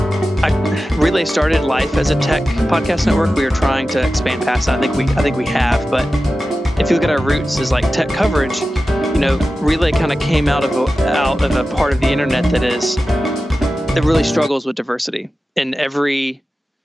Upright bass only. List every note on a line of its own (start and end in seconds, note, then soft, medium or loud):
0.00 0.75 G2 medium
1.79 1.93 E3 medium
1.95 2.06 C#3 medium
2.06 2.19 D3 medium
2.19 2.30 C#3 medium
2.31 2.47 C3 medium
2.47 2.58 A#2 medium
2.58 2.72 A2 medium
2.73 2.83 C2 soft
2.83 2.97 F2 medium
2.99 3.10 A2 medium
3.10 3.26 G2 medium
3.26 3.36 F#2 medium
3.37 3.51 F2 medium
3.51 3.62 E2 medium
3.63 4.37 F2 medium
4.94 5.19 C#3 medium
5.20 5.45 C3 medium
5.46 5.95 A#2 medium
5.98 6.24 D3 medium
7.02 7.28 E3 medium
7.30 7.54 D3 medium
7.55 8.04 C3 medium
8.09 8.34 E3 medium
9.15 9.40 F3 medium
9.42 9.67 E3 medium
9.68 10.16 D3 medium
10.20 10.45 D3 medium
11.25 11.51 F3 medium
11.52 11.77 E3 medium
11.78 12.27 D3 medium
12.30 12.46 F3 loud
13.88 14.14 C3 medium
14.15 14.49 A#2 medium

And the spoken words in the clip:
I Relay started life as a tech podcast network. Mm-hmm. We were trying to expand past that. I think we I think we have, but if you look at our roots as like tech coverage, you know, Relay kind of came out of a, out of a part of the internet that is that really struggles with diversity in every